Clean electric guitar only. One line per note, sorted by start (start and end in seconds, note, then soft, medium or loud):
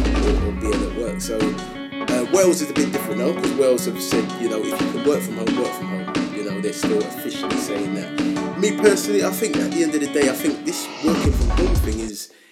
0.06 0.16 G#3 loud
0.23 0.29 F#3 medium
0.40 0.55 F#3 medium
0.57 0.67 C#4 medium
0.73 0.80 F#3 medium
0.90 1.01 C#4 medium
1.07 1.18 F#3 medium
1.24 1.40 C#4 medium
1.41 1.52 F#3 medium
1.58 1.74 F#4 medium
1.75 1.86 C#4 medium
1.92 2.03 C#4 medium
2.09 2.15 F#3 medium
2.26 2.32 C#4 medium
2.43 2.53 F#3 medium
2.60 2.76 C#4 medium
2.77 2.87 F#3 medium
2.94 3.04 F#3 medium
3.11 3.26 F#3 medium
3.28 3.38 C#4 medium
3.45 3.51 F#3 medium
3.62 3.72 C#4 medium
3.79 3.89 F#3 medium
3.96 4.11 C#4 medium
4.12 4.23 F#3 medium
4.29 4.45 F#4 medium
4.46 4.57 C#4 medium
4.63 4.74 C#4 medium
4.80 4.87 F#3 medium
4.97 5.03 C#4 loud
5.14 5.25 F#3 medium
5.31 5.42 F#3 medium
5.48 5.58 C#4 loud
5.65 5.75 F#4 medium
5.82 5.98 F#3 medium
5.99 6.09 D4 medium
6.16 6.22 F#3 medium
6.33 6.43 D4 medium
6.50 6.60 F#3 medium
6.67 6.82 D4 medium
6.84 6.94 F#3 medium
7.01 7.16 F#4 medium
7.18 7.28 D4 medium
7.34 7.45 C#4 medium
7.51 7.62 F#4 loud
7.68 7.75 D4 loud
7.85 7.96 F#3 medium
8.02 8.18 D4 medium
8.19 8.30 F#3 medium
8.36 8.47 F#3 medium
8.53 8.69 F#3 medium
8.70 8.81 D4 medium
8.87 8.93 F#3 medium
9.04 9.14 D4 medium
9.21 9.31 F#3 medium
9.38 9.54 D4 medium
9.55 9.65 F#3 medium
9.72 9.87 F#4 medium
9.89 9.99 D4 medium
10.06 10.16 C#4 loud
10.23 10.33 F#4 medium
10.40 10.46 D4 loud